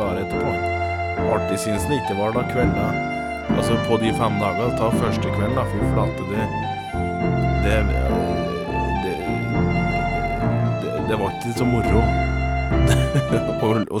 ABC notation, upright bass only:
X:1
M:4/4
L:1/8
Q:1/4=104
K:F
V:1 name="Upright bass" clef=bass
F,, F,,3 F,, z F,, z | G,,, D,,3 G,,, z D,, z | C,, G,,,3 C,, z G,,, z | F,, C,,3 F,, z C,, z |
B,,, F,,,3 B,,, z F,,, z | C,, C,,3 C,, z G,,, z |]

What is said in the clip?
dager etterpå, han. Artig syns han ikke var da kvelda Altså, på de fem dager, ta første kvelden, da, fy flate, det det, det, det, det var ikke så moro å